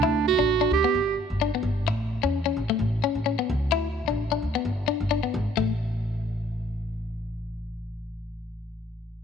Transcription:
X:1
M:4/4
L:1/16
Q:"Swing 16ths" 1/4=130
K:Glyd
V:1 name="Clarinet"
D2 F4 G4 z6 | z16 | z16 | z16 |
z16 |]
V:2 name="Clean electric guitar"
E2 z D2 D2 B,2 z3 D B,2 z | z3 C2 C2 A,2 z C2 C B,2 z | E2 z D2 D2 B,2 z D2 D B,2 z | A,2 z12 z2 |
z16 |]
V:3 name="Upright bass" clef=bass
D,,3 A,,,3 D,, z G,,,2 z G,,,2 z G,,,2 | A,,,3 E,,3 A,,, z A,,,2 z A,,,2 z C,,2 | D,,3 A,,,3 D,, z G,,,2 z G,,,2 z ^G,,, z | A,,,16- |
A,,,16 |]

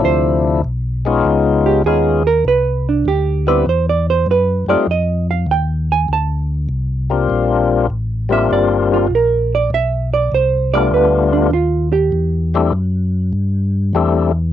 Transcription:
X:1
M:4/4
L:1/8
Q:"Swing" 1/4=99
K:Clyd
V:1 name="Hollow-body jazz guitar"
c2 z3 G ^G _B | B D G B (3c d c B d | _e =f g _a =a4 | z3 e d =F _B d |
e d c d B D =F G- | G4 z4 |]
V:2 name="Tonewheel organ"
[C,=F,A,DE]2 z [_A,B,^C_E=F]3 [^G,B,C^D^E] z | z3 [G,B,CDE] z3 [G,A,C_E=F] | z6 z [G,_B,CD=F]- | [G,_B,CD=F]2 z [G,B,CDF]3 z2 |
z3 [G,A,B,D=F]3 z2 | z [G,A,CDE] z4 [G,A,CDE] z |]
V:3 name="Tonewheel organ" clef=bass
D,,2 B,,,2 ^C,,2 ^D,,2 | C,,2 D,,2 E,,2 F,, F,, | =F,,2 _E,,2 D,,2 C,,2 | _B,,,2 A,,,2 G,,,2 B,,,2 |
B,,,2 C,,2 D,,2 _E,,2 | E,,2 F,,2 G,,2 E,,2 |]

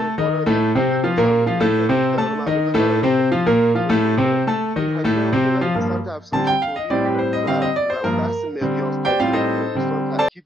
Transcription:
X:1
M:4/4
L:1/8
Q:1/4=210
K:Fmix
V:1 name="Grand piano"
[A,Aa] [E,Ee]2 [A,,A,A]2 [C,Cc]2 [F,Ff] | [B,,B,B]2 [F,Ff] [A,,A,A]2 [C,Cc]2 [A,Aa]- | [A,Aa] [E,Ee]2 [A,,A,A]2 [C,Cc]2 [F,Ff] | [B,,B,B]2 [F,Ff] [A,,A,A]2 [C,Cc]2 [A,Aa]- |
[A,Aa] [E,Ee]2 [A,,A,A]2 [C,Cc]2 [F,Ff] | z4 a g f e | d G [=Bc] e f e d c | B3 z4 [Gcdg] |
[Ff] [EAce]3 z3 [Acda] |]
V:2 name="Grand piano" clef=bass
z8 | z8 | z8 | z8 |
z8 | [G,,F,B,] z3 [D,G,C] z3 | [A,,G,C]4 [D,G,C] z3 | [G,,F,B,] z3 [D,G,C]3 z |
[A,,G,C]3 z [D,G,C]3 z |]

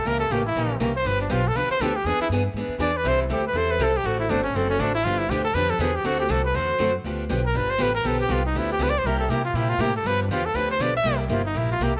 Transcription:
X:1
M:4/4
L:1/8
Q:"Swing" 1/4=240
K:Gmix
V:1 name="Trumpet"
^A =A G E3 z c | B D F A B c A G | ^G E z4 d B | c E G B c B A G |
^F E D ^C =C ^C D E | F E G A B A _A G | ^F G A B c3 z | z3 _B =B c B _B |
A G F _E =E G (3B d c | _B A G F E F G A | B D F A B c d e- | e z F _E =E F G A |]
V:2 name="Steel-string acoustic guitar"
[^C,E,^A,^CG] z [C,E,A,CG] z [C,E,A,CG] z [C,E,A,CG] z | [D,F,B,DG] z [D,F,B,DG] z [D,F,B,DG] z [D,F,B,DG] z | [E,B,D^G] z [E,B,DG] z [E,B,DG] z [E,B,DG] z | [E,G,CEA] z [E,G,CEA] z [E,G,CEA] z [E,G,CEA] z |
[D,A,C^FA] z [D,A,CFA] z [D,A,CFA] z [D,A,CFA] z | [D,F,B,DG] z [D,F,B,DG] z [D,F,B,DG] z [D,F,B,DG] z | [D,A,C^FA] z [D,A,CFA] z [D,A,CFA] z [D,A,CFA] z | [D,F,B,DG] z [D,F,B,DG] z [D,F,B,DG] z [D,F,B,DG] z |
[D,F,B,DG] z [D,F,B,DG] z [D,F,B,DG] z [D,F,B,DG] z | [C,G,_B,EG] z [C,G,B,EG] z [C,G,B,EG] z [C,G,B,EG] z | [D,F,B,DG] z [D,F,B,DG] z [D,F,B,DG] z [D,F,B,DG] z | [C,G,_B,EG] z [C,G,B,EG] z [C,G,B,EG] z [C,G,B,EG] z |]
V:3 name="Upright bass" clef=bass
^C,,2 A,,,2 ^A,,,2 =C,,2 | G,,,2 B,,,2 C,, z D,,2 | E,, z G,,2 ^G,, z E,,2 | C,,2 D,,2 E,,2 C,,2 |
A,,,2 G,,,2 ^F,,,2 A,,,2 | G,,,2 D,,2 F,,2 E,,2 | D,,2 C,,2 E,,2 ^F,,2 | D,,2 B,,,2 G,,,2 A,,,2 |
B,,,2 C,,2 D,,2 ^C,,2 | C,,2 C,2 _B,,2 A,,2 | G,,2 E,,2 D,,2 B,,,2 | C,,2 G,,,2 _B,,,2 C,,2 |]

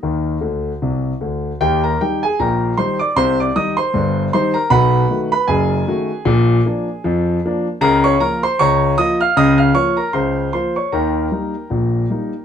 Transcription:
X:1
M:2/4
L:1/16
Q:"Swing 16ths" 1/4=77
K:Eb
V:1 name="Grand piano"
[ee']4 z4 | [Gg] [Bb] [Gg] [Aa] [Bgb]2 [cc'] [dd'] | [cc'] [dd'] [ee'] [cc']3 [cc'] [Bb] | [=B^f=b]3 [Bb] [Aa]4- |
[Aa]6 z2 | [K:Bbdor] [Bb] [dd'] [Bb] [cc'] [dbd']2 [ee'] [ff'] | [ee'] [ff'] [dd'] [Bb] [cc']2 [cc'] [dd'] | [Bgb]8 |]
V:2 name="Grand piano" clef=bass
[E,,E,]2 [D,,D,]2 [C,,C,]2 [D,,D,]2 | [E,,E,]2 [E,G,E]2 [B,,,B,,]2 [E,G,E]2 | [C,,C,]2 [E,G,E]2 [G,,,G,,]2 [E,G,E]2 | [=B,,,=B,,]2 [^D,=A,^F]2 [^F,,,^F,,]2 [D,A,F]2 |
[B,,,B,,]2 [F,B,D]2 [F,,F,]2 [F,B,D]2 | [K:Bbdor] [D,,D,]2 [F,B,F]2 [D,,D,]2 [F,B,F]2 | [D,,D,]2 [F,B,F]2 [D,,D,]2 [F,B,F]2 | [E,,E,]2 [G,B,E]2 [B,,,B,,]2 [G,B,E]2 |]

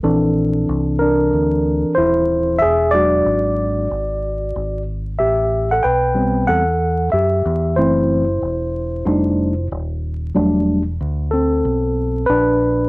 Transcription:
X:1
M:4/4
L:1/16
Q:"Swing 16ths" 1/4=93
K:Em
V:1 name="Tine electric piano"
z6 [D_B]6 [Ec]4 | [^Ge]2 [Fd]12 z2 | [Ge]3 [Af] [Bg]4 [Af]4 [Ge]4 | [Ec]12 z4 |
z6 [CA]6 [DB]4 |]
V:2 name="Tine electric piano"
[E,CDA]16 | z2 [F,^G,D]6 z8 | z6 [G,B,C]2 z8 | [E,A,C]2 z6 [G,A,D_E]2 z6 |
[F,G,A,D]2 z12 z2 |]
V:3 name="Fingered electric bass" clef=bass
_B,,,4 C,,4 D,,3 z ^D,,,4 | E,,,4 ^G,,,4 G,,,4 G,,,4 | A,,,4 B,,,4 E,,4 F,,2 E,,2 | F,,,4 E,,,4 =F,,,4 _E,,,4 |
E,,,4 D,,4 B,,,4 _B,,,4 |]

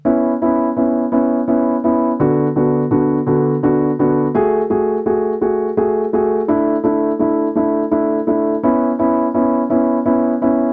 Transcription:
X:1
M:6/8
L:1/8
Q:3/8=56
K:C#phr
V:1 name="Upright piano"
[B,CE] [B,CE] [B,CE] [B,CE] [B,CE] [B,CE] | [D,B,DF] [D,B,DF] [D,B,DF] [D,B,DF] [D,B,DF] [D,B,DF] | [A,FG] [A,FG] [A,FG] [A,FG] [A,FG] [A,FG] | [A,DE] [A,DE] [A,DE] [A,DE] [A,DE] [A,DE] |
[B,CE] [B,CE] [B,CE] [B,CE] [B,CE] [B,CE] |]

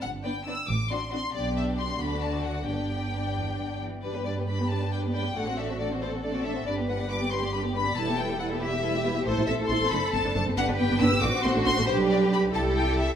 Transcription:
X:1
M:6/8
L:1/16
Q:3/8=92
K:G
V:1 name="Violin section"
f2 g2 e'2 d'2 c'2 c'2 | d2 e2 c'2 b2 a2 f2 | g8- g2 z2 | B2 d2 b2 a2 g2 g2 |
f2 e2 d2 c2 d2 e2 | d2 f2 d'2 c'2 b2 b2 | a2 g2 f2 e6 | c2 e2 c'2 b2 a2 a2 |
f2 g2 e'2 d'2 c'2 c'2 | c2 d2 b2 a2 g2 e2 |]
V:2 name="Violin section"
z2 [Bd]2 [Bd]2 z2 [Fd]2 [Fd]2 | [Gd]6 [Fd]6 | [Gd]8- [Gd]2 z2 | [Bd] [GB] [Bd] [GB] [Bd] [GB] [Bd] [GB] [Bd] [GB] [Bd] [GB] |
[Ad] [Fc] [Ad] [Fc] [Ad] [Fc] [Ad] [Fc] [Ad] [Fc] [Ad] [Fc] | B [Gd] B [Gd] B [Gd] B [Gd] B [Gd] B [Gd] | [EB] [Ge] [EB] [Ge] [EB] [Ge] [EB] [Ge] [EB] [Ge] [EB] [Ge] | [Ac]12 |
[GB]6 [Fc]6 | [GB]6 [GA]6 |]
V:3 name="Cello section"
G,,6 A,,6 | B,,6 D,6 | G,,6 E,,2 G,,2 E,2 | z6 D6 |
F6 A6 | B6 G6 | A6 G2 A2 G2 | A12 |
B6 F6 | G6 A6 |]
V:4 name="Viola section"
z2 [B,D]2 [B,D]2 z2 [CD]2 [CD]2 | [B,D]6 [A,D]6 | [B,D]8- [B,D]2 z2 | [G,D] B, [G,D] B, [G,D] B, [G,D] B, [G,D] B, [G,D] B, |
[A,D] C [A,D] C [A,D] C [A,D] C [A,D] C [A,D] C | [G,D] B, [G,D] B, [G,D] B, [G,D] B, [G,D] B, [G,D] B, | [G,E] [B,G] [G,E] [B,G] [G,E] [B,G] [G,E] [B,G] [G,E] [B,G] [G,E] [B,G] | [A,E] [A,E] [A,C] [A,E] [A,E] [A,C] [A,D] z [A,C] [A,D] [A,D] [A,C] |
[B,D] [B,D] B, [B,D] [B,D] B, [A,D] z [A,C] [A,D] [A,D] [A,C] | [G,D]6 [G,E]6 |]
V:5 name="Double bass section" clef=bass
G,,,4- G,,, z A,,,4- A,,, z | B,,,6 D,,6 | G,,,8- G,,,2 z2 | G,,12 |
A,,,12 | G,,,12 | E,,,12 | A,,, A,,, A,,, A,,, A,,, A,,, F,,, z F,,, F,,, F,,, F,,, |
G,,, G,,, G,,, G,,, G,,, G,,, A,,, z A,,, A,,, A,,, A,,, | B,,,6 C,,6 |]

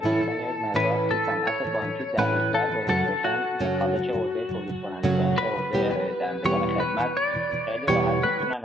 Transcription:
X:1
M:4/4
L:1/16
Q:1/4=84
K:Amix
V:1 name="Electric slide guitar"
A4 B2 A2 c4 B2 A2 | A2 F12 B2- | B4 c2 B2 d4 c2 B2 |]
V:2 name="Nylon-string guitar" clef=bass
[A,,E,A,CE] [A,,E,]2 z [A,,E,A,CE]2 [A,,E,] [A,,E,]2 [A,,E,] [A,,E,]2 [A,,E,A,CE]2 [A,,E,] [A,,E,] | [F,,C,F,A,CF] [F,,C,F,]2 z [F,,C,F,A,CF]2 [F,,C,F,] [F,,C,F,]2 [F,,C,F,] [F,,C,F,]2 [F,,C,F,A,CF]2 F,, [F,,C,F,] | [E,,B,,E,G,B,G] [E,,B,,E,]2 z [E,,B,,E,G,B,G]2 [E,,B,,E,] [E,,B,,E,]2 [E,,B,,E,] [E,,B,,E,]2 [E,,B,,E,G,B,G]2 [D,A,] [D,A,] |]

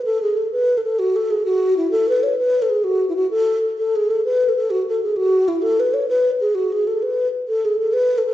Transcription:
X:1
M:6/8
L:1/16
Q:3/8=130
K:A
V:1 name="Alto flute"
A2 G2 A2 B3 A A2 | F2 A2 G2 F4 E2 | A2 B2 c2 B3 A G2 | F3 E F2 A4 z2 |
A2 G2 A2 B3 A A2 | F2 A2 G2 F4 E2 | A2 B2 c2 B3 z G2 | F2 G2 A2 B6 |
A2 G2 A2 B3 A A2 |]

